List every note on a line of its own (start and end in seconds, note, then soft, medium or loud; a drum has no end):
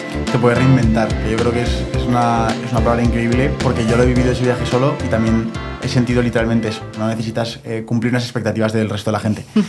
0.00 4.12 C3 medium
0.00 1.92 F3 medium
0.00 1.90 A3 medium
0.00 1.90 D4 medium
0.00 1.92 D4 medium
0.00 1.90 E4 medium
0.00 0.15 F4 medium
0.00 1.90 F4 medium
0.00 0.14 C5 medium
0.00 1.90 C5 medium
0.00 4.12 E5 medium
0.00 0.13 E5 medium
0.00 closed hi-hat medium
0.14 0.24 D2 loud
0.14 muted clean electric guitar stroke medium
0.27 0.40 F3 medium
0.27 0.40 E4 medium
0.27 0.40 A4 medium
0.27 muted clean electric guitar stroke medium
0.27 snare loud
0.27 clap loud
0.27 closed hi-hat medium
0.42 muted clean electric guitar stroke medium
0.55 0.75 F2 medium
0.55 0.73 F3 medium
0.55 0.73 E4 loud
0.55 0.69 F4 medium
0.55 0.73 A4 loud
0.55 0.69 C5 medium
0.55 0.69 E5 medium
0.55 closed hi-hat medium
0.70 0.82 F4 medium
0.70 0.82 C5 medium
0.70 0.83 F5 medium
0.83 muted clean electric guitar stroke soft
0.83 kick loud
0.83 closed hi-hat medium
0.97 muted clean electric guitar stroke medium
1.10 1.30 C2 loud
1.10 1.30 F4 medium
1.10 1.25 C5 loud
1.10 1.24 E5 loud
1.10 kick loud
1.10 closed hi-hat medium
1.25 muted clean electric guitar stroke soft
1.38 1.58 F2 medium
1.38 muted clean electric guitar stroke soft
1.38 snare loud
1.38 clap medium
1.38 closed hi-hat medium
1.53 1.65 F4 medium
1.53 1.65 C5 medium
1.53 1.67 F5 medium
1.66 1.86 B1 loud
1.66 muted clean electric guitar stroke soft
1.66 kick medium
1.66 open hi-hat medium
1.81 muted clean electric guitar stroke soft
1.93 2.14 C2 loud
1.93 4.14 G3 medium
1.93 4.12 A#3 medium
1.93 4.14 A#3 medium
1.93 4.12 C4 medium
1.93 3.57 E4 medium
1.93 3.58 G4 medium
1.93 3.58 C5 medium
1.93 muted clean electric guitar stroke soft
1.93 kick loud
1.93 closed hi-hat medium
2.09 2.20 G4 medium
2.09 2.21 A#4 medium
2.09 2.22 E5 medium
2.22 2.38 G4 medium
2.22 2.36 A#4 medium
2.22 2.36 G5 medium
2.22 closed hi-hat medium
2.36 2.46 C2 medium
2.36 muted clean electric guitar stroke medium
2.49 muted clean electric guitar stroke soft
2.49 snare loud
2.49 clap loud
2.49 closed hi-hat loud
2.64 muted clean electric guitar stroke soft
2.77 2.97 D2 medium
2.77 2.92 G4 medium
2.77 2.91 A#4 loud
2.77 2.91 G5 medium
2.77 kick medium
2.77 closed hi-hat medium
2.92 3.04 G4 medium
2.92 3.04 A#4 medium
2.92 3.05 G5 medium
3.05 muted clean electric guitar stroke soft
3.05 kick loud
3.05 closed hi-hat medium
3.20 muted clean electric guitar stroke medium
3.32 3.53 C2 medium
3.32 3.52 G4 medium
3.32 3.47 A#4 loud
3.32 3.46 E5 loud
3.32 kick loud
3.32 closed hi-hat medium
3.48 muted clean electric guitar stroke soft
3.60 3.80 E2 loud
3.60 3.75 E4 medium
3.60 3.75 C5 medium
3.60 muted clean electric guitar stroke soft
3.60 snare loud
3.60 clap medium
3.60 closed hi-hat medium
3.75 3.87 G4 medium
3.75 3.88 A#4 medium
3.75 3.88 D5 medium
3.75 3.88 E5 medium
3.88 4.08 C#2 loud
3.88 4.04 G4 medium
3.88 4.03 G4 medium
3.88 4.03 A#4 medium
3.88 4.02 E5 medium
3.88 open hi-hat medium
4.03 4.15 E4 medium
4.03 4.30 C5 medium
4.03 muted clean electric guitar stroke medium
4.03 kick medium
4.15 4.36 D2 loud
4.15 6.36 C3 medium
4.15 6.36 F3 medium
4.15 6.34 C4 medium
4.15 6.36 D4 medium
4.15 6.34 E4 medium
4.15 4.36 F4 medium
4.15 6.35 F4 medium
4.15 4.30 C5 medium
4.15 6.35 D5 medium
4.15 8.57 E5 medium
4.15 4.30 E5 medium
4.15 kick loud
4.15 closed hi-hat medium
4.15 crash medium
4.31 muted clean electric guitar stroke soft
4.44 4.56 F3 medium
4.44 4.56 E4 medium
4.44 4.56 A4 medium
4.44 muted clean electric guitar stroke soft
4.44 closed hi-hat medium
4.58 4.68 D2 loud
4.58 4.69 G3 medium
4.58 4.69 E4 medium
4.58 4.70 F4 medium
4.58 4.69 G4 medium
4.58 4.71 C5 medium
4.58 4.71 E5 medium
4.71 4.83 F3 medium
4.71 4.83 E4 medium
4.71 4.83 A4 medium
4.71 muted clean electric guitar stroke soft
4.71 snare loud
4.71 clap loud
4.71 closed hi-hat loud
4.86 4.97 F3 medium
4.86 4.97 E4 medium
4.86 4.97 A4 medium
4.86 muted clean electric guitar stroke soft
4.99 5.19 F2 medium
4.99 5.14 F4 medium
4.99 5.13 C5 loud
4.99 5.13 E5 medium
4.99 closed hi-hat medium
5.14 5.24 C3 medium
5.14 5.25 A3 loud
5.14 5.24 F4 loud
5.14 5.26 F4 soft
5.14 5.27 C5 medium
5.14 5.27 E5 medium
5.27 5.39 G3 medium
5.27 5.39 E4 medium
5.27 5.47 F4 medium
5.27 5.39 G4 loud
5.27 5.42 C5 medium
5.27 5.41 E5 loud
5.27 kick loud
5.27 closed hi-hat medium
5.42 muted clean electric guitar stroke medium
5.54 5.75 C2 loud
5.54 5.77 C3 loud
5.54 5.77 A3 loud
5.54 5.77 F4 loud
5.54 muted clean electric guitar stroke soft
5.54 kick loud
5.54 closed hi-hat medium
5.70 5.82 F4 medium
5.70 5.82 C5 medium
5.70 5.83 F5 medium
5.83 6.03 F2 medium
5.83 muted clean electric guitar stroke soft
5.83 snare loud
5.83 clap medium
5.83 closed hi-hat medium
5.97 6.09 F4 medium
5.97 6.10 C5 medium
5.97 6.10 E5 medium
6.10 6.30 G#1 loud
6.10 6.26 F4 medium
6.10 6.25 C5 medium
6.10 6.24 E5 medium
6.10 kick medium
6.10 open hi-hat medium
6.25 muted clean electric guitar stroke medium
6.38 6.58 A1 loud
6.38 8.58 C3 medium
6.38 8.58 G3 medium
6.38 8.56 A3 medium
6.38 8.58 A3 medium
6.38 8.56 E4 medium
6.38 8.57 G4 medium
6.38 8.57 C5 medium
6.38 muted clean electric guitar stroke soft
6.38 kick loud
6.38 closed hi-hat medium
6.53 6.65 G4 medium
6.53 6.65 C5 medium
6.53 6.67 E5 medium
6.66 6.78 E3 medium
6.66 6.78 C4 medium
6.66 6.82 G4 medium
6.66 6.78 A4 loud
6.66 6.80 C5 medium
6.66 6.80 G5 medium
6.66 closed hi-hat medium
6.81 6.90 A1 medium
6.81 6.91 E3 medium
6.81 6.91 C4 medium
6.81 6.91 G4 medium
6.81 muted clean electric guitar stroke soft
6.93 7.16 C3 loud
6.93 7.16 A3 loud
6.93 7.16 E4 loud
6.93 snare loud
6.93 clap medium
6.93 closed hi-hat loud
7.08 muted clean electric guitar stroke soft
7.22 7.42 C2 medium
7.22 7.41 G4 medium
7.22 7.36 C5 medium
7.22 7.35 E5 medium
7.22 closed hi-hat medium
7.36 muted clean electric guitar stroke medium
7.50 muted clean electric guitar stroke soft
7.50 kick loud
7.50 closed hi-hat medium
7.64 7.75 E3 medium
7.64 7.75 C4 medium
7.64 7.75 A4 medium
7.64 muted clean electric guitar stroke soft
7.77 7.97 G1 loud
7.77 7.89 E3 medium
7.77 7.89 C4 medium
7.77 7.97 G4 medium
7.77 7.89 G4 medium
7.77 7.92 C5 medium
7.77 7.91 E5 medium
7.77 kick medium
7.77 closed hi-hat medium
7.92 muted clean electric guitar stroke soft
8.05 8.35 C2 medium
8.05 8.28 E3 medium
8.05 8.28 C4 medium
8.05 8.28 A4 loud
8.05 muted clean electric guitar stroke soft
8.05 snare loud
8.05 clap medium
8.05 closed hi-hat medium
8.20 muted clean electric guitar stroke soft
8.33 8.53 G#1 loud
8.33 8.53 G4 medium
8.33 8.47 C5 medium
8.33 8.46 E5 medium
8.33 open hi-hat medium
8.48 muted clean electric guitar stroke soft
8.48 kick medium